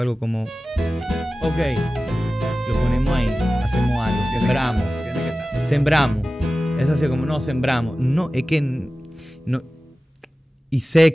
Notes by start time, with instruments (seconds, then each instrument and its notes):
0.46 violin C#5
0.66 violin D#5
0.76 upright bass E2, steel-string acoustic guitar E3 G#3 B3 E4 G#4 B4, violin E5
0.98 violin F#5
1.08 upright bass D#2, steel-string acoustic guitar E3 G#3 B3 E4 G#4 B4
1.31 violin G#5
1.41 upright bass C#2, steel-string acoustic guitar E3 G#3 B3 E4 G#4 B4
1.74 upright bass B1, steel-string acoustic guitar E3 G#3 B3 E4 G#4 B4
1.95 steel-string acoustic guitar B3 E4 G#4, violin E5
2.07 upright bass A1, steel-string acoustic guitar C3 E3 A3 C4 E4 F#4 A4, violin C5
2.40 steel-string acoustic guitar C3 E3 A3 C4 E4 F#4 A4
2.71 upright bass E1, steel-string acoustic guitar C3 E3 A3 C4 E4 F#4 A4
3.06 steel-string acoustic guitar C3 E3 A3 C4 E4 F#4 A4, violin C5
3.25 steel-string acoustic guitar A3 E4 F#4, violin E5
3.37 upright bass B1, steel-string acoustic guitar B2 F#3 A3 D#4 F#4 B4, violin F#5
3.61 violin G#5
3.72 steel-string acoustic guitar B2 F#3 A3 D#4 F#4 B4
3.95 violin A5
4.05 upright bass F#1, steel-string acoustic guitar B2 F#3 A3 D#4 F#4 B4
4.40 steel-string acoustic guitar B2 F#3 A3 D#4 F#4 B4
4.62 steel-string acoustic guitar A3 D#4 F#4, violin F#5
4.76 upright bass E2, steel-string acoustic guitar E3 G#3 B3 D#4 G#4, violin E5
5.15 steel-string acoustic guitar E3 G#3 B3 D#4 G#4
5.52 upright bass B1, steel-string acoustic guitar E3 G#3 B3 D#4 G#4
5.96 steel-string acoustic guitar E3 G#3 B3 D#4 G#4
6.23 steel-string acoustic guitar B3 D#4 G#4
6.40 upright bass E2, steel-string acoustic guitar E3 G#3 B3 D#4
6.44 steel-string acoustic guitar G#4